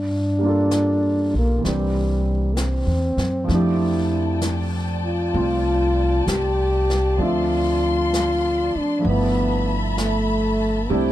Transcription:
Already playing: upright bass G2, trombone D4
0.39 grand piano G3 A#3
0.44 grand piano D4 F4
0.49 grand piano A4
0.71 brush sweep, snare, hi-hat pedal
1.34 upright bass B1, trombone A#3
1.58 grand piano E3 A#3
1.64 upright bass C2, trombone G3, grand piano C4 D4, brush sweep, snare
1.70 grand piano G4
2.54 trombone A#3 C4, brush sweep, snare, hi-hat pedal
2.87 upright bass E2
3.17 upright bass F#2, snare
3.44 grand piano F3 A3, string section D5 G5 A5
3.48 upright bass F2, grand piano C4, trombone E4, brush sweep, snare
3.54 grand piano D4 G4
4.41 brush sweep, snare, hi-hat pedal
5.06 trombone F4
5.33 upright bass C2, grand piano A3 C4 F4, brush sweep
6.27 upright bass C2, trombone G4, brush sweep, snare, hi-hat pedal
6.90 snare
7.17 upright bass D2, grand piano F3 A3 C4, string section C6
7.21 grand piano D4 E5, trombone F4, brush sweep
8.14 brush sweep, snare, hi-hat pedal
8.75 trombone D4, muted upright bass stroke
8.99 grand piano F3 A3
9.04 upright bass G1, grand piano B3 D4, string section E5 A5 B5, brush sweep
9.09 trombone B3, grand piano E4
9.98 trombone A3, brush sweep, snare, hi-hat pedal
10.89 upright bass C2, grand piano C3 G3 A3 D4 E4, trombone C4, string section E4 D5 G5, brush sweep

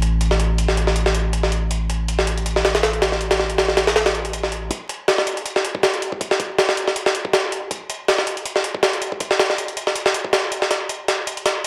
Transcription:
Already playing: 808-style bass A1
0.02 closed hi-hat
0.21 closed hi-hat
0.31 snare
0.40 closed hi-hat
0.58 closed hi-hat
0.68 snare
0.77 closed hi-hat
0.87 snare
0.96 closed hi-hat
1.06 snare
1.15 closed hi-hat
1.33 closed hi-hat
1.43 snare
1.52 closed hi-hat
1.71 closed hi-hat
1.90 closed hi-hat
2.08 closed hi-hat
2.19 snare
2.27 closed hi-hat
2.37 closed hi-hat
2.46 closed hi-hat
2.56 snare
2.65 snare, closed hi-hat
2.75 snare, closed hi-hat
2.83 snare, closed hi-hat
2.93 closed hi-hat
3.02 snare, closed hi-hat
3.12 snare
3.21 closed hi-hat
3.31 snare, closed hi-hat
3.39 snare
3.50 closed hi-hat
3.58 snare, closed hi-hat
3.68 snare
3.77 snare, closed hi-hat
3.87 snare, closed hi-hat
3.96 snare, closed hi-hat
4.06 snare, closed hi-hat
4.15 closed hi-hat
4.25 closed hi-hat
4.33 closed hi-hat
4.43 snare
4.52 closed hi-hat
4.71 kick, closed hi-hat
4.89 closed hi-hat
5.08 snare, closed hi-hat
5.18 snare
5.27 closed hi-hat
5.37 closed hi-hat
5.46 closed hi-hat
5.56 snare
5.65 closed hi-hat
5.75 kick
5.83 snare, closed hi-hat
5.94 closed hi-hat
6.02 closed hi-hat
6.12 kick
6.21 kick, closed hi-hat
6.31 snare
6.40 kick, closed hi-hat
6.59 snare, closed hi-hat
6.69 snare
6.77 closed hi-hat
6.88 snare
6.96 closed hi-hat
7.06 snare
7.15 closed hi-hat
7.25 kick
7.33 snare, closed hi-hat
7.52 closed hi-hat
7.71 kick, closed hi-hat
7.90 closed hi-hat
8.08 snare, closed hi-hat
8.18 snare
8.27 closed hi-hat
8.37 closed hi-hat
8.46 closed hi-hat
8.56 snare
8.64 closed hi-hat
8.75 kick
8.83 snare, closed hi-hat
8.93 closed hi-hat
9.02 closed hi-hat
9.12 kick
9.20 kick, closed hi-hat
9.31 snare
9.39 snare, closed hi-hat
9.50 snare
9.58 closed hi-hat
9.68 closed hi-hat
9.77 closed hi-hat
9.87 snare
9.96 closed hi-hat
10.06 snare
10.14 closed hi-hat
10.25 kick
10.33 snare, closed hi-hat
10.52 closed hi-hat
10.62 snare
10.71 snare, closed hi-hat
10.89 closed hi-hat
11.08 snare, closed hi-hat
11.27 closed hi-hat
11.37 closed hi-hat
11.46 snare, closed hi-hat

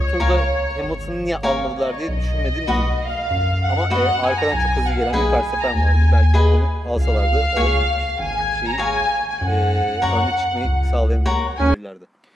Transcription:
Already playing: violin section C#5
0.20 analog synth bass C#2, cavaquinho A#4 C#5 F5 G#5
0.83 analog synth bass G#1
1.43 cavaquinho A#4 C#5 F5 G#5
1.80 violin section D#5
1.92 violin section C#5
2.06 analog synth bass B1, violin section D#5
2.67 analog synth bass B1, cavaquinho F#4 B4 D#5 F#5
3.04 violin section F5
3.31 analog synth bass F#2
3.63 violin section F#5
3.90 cavaquinho F#4 B4 D#5 F#5, violin section F#5
4.26 violin section G#5
4.39 violin section A#5
4.53 analog synth bass B1, violin section G#5
4.86 violin section F#5
4.91 violin section F5
4.99 violin section F#5
5.13 analog synth bass B1, cavaquinho G#4 B4 D#5 G#5, violin section G#5
5.49 violin section G#5
5.62 violin section A#5
5.75 analog synth bass D#2, violin section G#5
6.34 cavaquinho G#4 B4 D#5 G#5
6.96 analog synth bass C#2
7.01 violin section F5
7.56 analog synth bass C#2, cavaquinho G#4 C#5 F5 G#5
8.19 analog synth bass G#1, violin section G#5
8.66 violin section A#5
8.78 cavaquinho G#4 C#5 F5 G#5
8.82 violin section G#5
9.30 violin section G#5
9.41 analog synth bass F#2, violin section F#5
10.02 analog synth bass F#2, cavaquinho A#4 C#5 F#5 A#5
10.64 analog synth bass C#2
11.26 cavaquinho A#4 C#5 F#5 A#5
11.58 analog synth bass D#2, trumpet C#4, violin section G#5

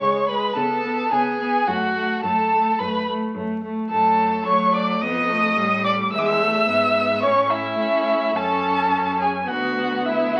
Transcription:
Already playing: violin C#5 C#6
0.00 cello C#3, viola G#3
0.28 viola G#3, violin B4 B5
0.56 cello C#3, viola B3, violin A4 A5
0.84 viola B3
1.12 cello C#3, viola B3, violin G#4 G#5
1.40 viola B3
1.67 cello F#2, viola A3, violin F#4 F#5
1.96 viola A3
2.23 cello F#2, viola A3, violin A4 A5
2.53 viola A3
2.79 cello F#2, viola A3, violin B4 B5
3.08 viola A3
3.35 cello F#2, viola A3
3.63 viola A3
3.90 cello F#2, viola A3, violin A4 A5
4.46 cello F#3, viola A3, violin C#5 C#6
4.74 violin D5 D6
5.01 cello F2, viola B3, violin D#5 D#6
5.30 viola A3
5.57 cello A2, viola G3
5.84 violin D5 D6
6.12 cello E2, viola G#3, violin E5 E6
6.19 violin D6
6.26 violin E6
6.42 viola A3
6.67 cello G#2, viola B3
7.23 cello A2, viola C#4, violin C#5 C#6
7.50 violin E4 E5
7.79 cello A3, viola C#4
8.36 cello F#2, viola C#4, violin A4 A5
9.21 violin G#4 G#5
9.48 cello D2, viola B3, violin F#4 F#5
10.06 violin E4 E5
10.36 violin F#5

